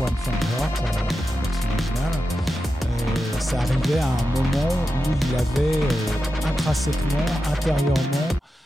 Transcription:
Already playing: C3 F3 F4
0.07 F1, kick, closed hi-hat
0.25 closed hi-hat, shaker
0.33 snare
0.42 snare, closed hi-hat, shaker
0.50 shaker
0.59 G#1, open hi-hat, shaker
0.76 closed hi-hat
0.93 closed hi-hat, shaker
1.10 snare, closed hi-hat
1.19 kick
1.27 C2, open hi-hat, shaker
1.44 F1, closed hi-hat
1.53 shaker
1.62 closed hi-hat, shaker
1.70 snare
1.79 F1, snare, closed hi-hat, shaker
1.87 snare, shaker
1.96 open hi-hat, shaker
2.13 closed hi-hat
2.30 F2, closed hi-hat, shaker
2.39 kick
2.47 snare, closed hi-hat
2.56 snare
2.64 kick, open hi-hat, shaker
2.81 F1 D#4, kick, closed hi-hat
2.99 closed hi-hat, shaker
3.07 snare
3.16 snare, closed hi-hat, shaker
3.24 shaker
3.33 G#1, open hi-hat, shaker
3.50 closed hi-hat
3.67 closed hi-hat, shaker
3.84 snare, closed hi-hat
3.93 kick
4.01 C2, open hi-hat, shaker
4.19 F1, closed hi-hat
4.36 closed hi-hat, shaker
4.45 snare
4.53 F1, snare, closed hi-hat, shaker
4.62 snare, shaker
4.70 open hi-hat, shaker
4.87 closed hi-hat
5.04 closed hi-hat, shaker
5.13 kick
5.22 snare, closed hi-hat
5.30 snare
5.39 kick, open hi-hat, shaker
5.56 F1, kick, closed hi-hat
5.73 closed hi-hat, shaker
5.82 snare
5.90 snare, closed hi-hat, shaker
5.99 shaker
6.07 G#1, open hi-hat, shaker
6.24 closed hi-hat
6.42 closed hi-hat, shaker
6.59 snare, closed hi-hat
6.67 kick
6.76 C2, open hi-hat, shaker
6.93 F1, closed hi-hat
7.02 shaker
7.10 closed hi-hat, shaker
7.19 snare
7.27 G#1, snare, closed hi-hat, shaker
7.36 snare, shaker
7.44 open hi-hat, shaker
7.62 closed hi-hat, swell
7.79 closed hi-hat, shaker
7.87 kick
7.96 snare, closed hi-hat
8.04 snare
8.13 snare, open hi-hat, shaker
8.30 F1 F4, kick, closed hi-hat

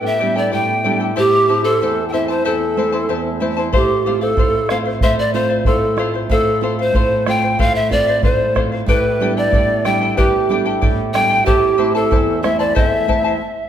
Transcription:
Already playing: A2 G4 A4 B4 D5 G5
0.06 E5
0.19 G3 B3 D4 G4 A4 D5 G5
0.36 G4 A4 D5 G5
0.51 A2 G4 A4 D5 G5
0.84 G3 B3 D4 G4 A4 D5 G5
1.00 G4 A4 G5
1.16 A2 E4 G4 A4 C5 E5 A5
1.48 A3 C4 E4 C5 E5 A5
1.64 E4 A4 C5 A5
1.82 E2 E4 C5 E5 A5
2.09 E4 E5 G5
2.13 A3 C4 E4 C5 E5 A5
2.28 E4 C5 A5
2.45 E2 E4 A4 C5 E5 A5
2.77 A3 C4 E4 C5 E5 A5
2.92 E4 C5 A5
3.09 E2 E4 C5 E5 A5
3.40 A3 C4 E4 C5 E5 A5
3.57 E4 C5 A5
3.72 A2 G4 A4 C5 F5, bombo low
4.06 A3 C4 F4 A4 C5 F5
4.21 A4 C5 F5
4.37 A2 A4 C5 F5, bombo low
4.69 A3 C4 F4 A4 C5 F5, bombo rim
4.85 C5 F5
5.01 A2 A4 C5 E5 F5, bombo low
5.19 D5
5.34 A3 C4 F4 A4 C5 F5
5.50 C5 F5
5.65 A2 A4 C5 F5, bombo low
5.96 A3 C4 F4 A4 C5 F5, bombo rim
6.14 C5 F5
6.30 A2 A4 C5 F5, bombo low
6.61 A3 C4 F4 A4 C5 F5
6.79 C5 F5
6.93 A2 A4 C5 F5, bombo low
7.26 A3 C4 F4 A4 C5 F5 G5, bombo rim
7.42 C5 F5
7.59 A2 A4 C5 F5, bombo low
7.75 E5
7.90 A3 C4 F4 A4 C5 D5 F5, bombo low
8.07 C5 F5
8.22 A2 A4 C5 F5, bombo low
8.54 A3 C4 F4 A4 C5 F5, bombo rim, bombo low
8.72 C5 F5
8.86 A2 G4 A4 B4 D5 G5, bombo low
9.20 G3 B3 D4 G4 A4 D5 G5
9.37 G4 A4 D5 G5
9.51 A2 G4 A4 D5 G5, bombo low
9.85 G3 B3 D4 G4 A4 D5 G5, bombo rim
10.01 G4 A4 G5
10.17 A2 G4 A4 B4 D5 G5, bombo low
10.49 G3 B3 D4 G4 A4 D5 G5
10.66 G4 A4 G5
10.81 A2 G4 A4 D5 G5, bombo low
11.14 G3 B3 D4 G4 A4 D5 G5, bombo rim
11.30 G4 A4 G5
11.46 A2 E4 G4 A4 C5 E5 A5, bombo low
11.78 A3 C4 E4 C5 E5 A5
11.95 E4 A4 C5 A5
12.11 E2 E4 C5 E5 A5, bombo low
12.43 A3 C4 E4 C5 E5 A5, bombo rim
12.59 E4 C5 D5 A5
12.75 E2 E4 A4 C5 E5 A5, bombo low
13.07 A3 C4 E4 C5 E5 A5, bombo low
13.24 E4 C5 A5

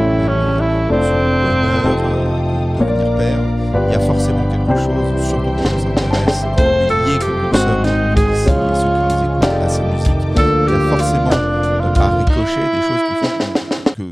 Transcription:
Already playing: A1 A2 G3 C#4 E4 G4 A4 C#5 E5 G5 A5 C#6
0.28 C#4
0.61 E4
0.89 F1 F3 A3 C4 D4 E4 A4 D5 F5 A5 D6
0.96 F4
1.83 F1 F3 A3 C4 D#4 F4 G4 A4 F5 G5 D#6
2.78 A#1 A#2 F3 A#3 C#4 D4 F4 A#4 C#5 D5 A#5 D6
2.85 D4 D5
3.72 G1 G2 F3 B3 D4 F4 F#4 G4 B4 G5 B5
3.81 G4
4.67 C2 C3 E3 G3 C4 D4 G4 C5 E5 G5 C6
4.76 E4
5.64 G1, snare
5.96 G5, snare
6.11 A5, snare
6.27 C5 G5, snare
6.42 E5
6.57 F1 F3 A3 C4 F4 G#4 A4 C5 F5 A5, kick, closed hi-hat
6.65 A4
6.89 A4, closed hi-hat
7.21 G4, closed hi-hat
7.51 G#1 G#2 D#3 G#3 C4 D#4 F#4 G#4 C5 D#5 F#5 G#5, snare, closed hi-hat
7.84 D#4, snare, closed hi-hat
8.16 G#4, kick, closed hi-hat
8.45 C#2 C#3 E3 G#3 C#4 E4 F4 G#4 C#5 F5 C#6, kick, closed hi-hat
8.53 F3 F4
8.79 closed hi-hat
9.10 closed hi-hat
9.41 F1 D#3 A3 D#4 F4 G4 G#4 D5 G5 A5 D6, snare, closed hi-hat
9.49 A4
9.73 closed hi-hat
10.05 kick, closed hi-hat
10.35 D2 D3 A#3 D4 F4 A4 D5 F5, kick, closed hi-hat
10.39 F3
10.68 G4, closed hi-hat
10.99 F4, closed hi-hat
11.31 F1 D4, snare, closed hi-hat
11.63 closed hi-hat
11.80 F4
11.95 F4, kick, closed hi-hat
12.27 E4, kick, crash
13.24 snare
13.40 snare
13.55 snare
13.71 snare
13.86 snare

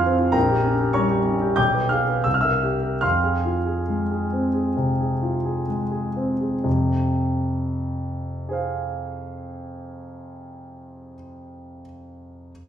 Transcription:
Already playing: F2 F3 F4 G#4 F5 G#5 C6 F6 G#6
0.06 C4
0.19 F4
0.32 A#1 A#4 G5 A#5
0.49 G4
0.65 C#4
0.80 G4
0.93 G3 C#5 A#5 C#6
1.10 G4
1.25 C#4
1.42 G4
1.56 B1 G5 D6 G6
1.75 B4
1.89 G#4 F5 F6
2.09 B4
2.24 C2 E6
2.34 F6
2.41 A#4 E5 E6
2.63 G4
2.83 A#4
3.01 F2 F5 C6 F6
3.24 G#4
3.45 F4
3.66 G#4
3.89 G#3
4.11 G#4
4.33 C4
4.54 G#4
4.77 C3
5.00 G#4
5.22 F4
5.45 G#4
5.68 G#3
5.92 G#4
6.16 C4
6.41 G#4
6.64 F2 C3
8.49 G#4 C5
8.53 F5

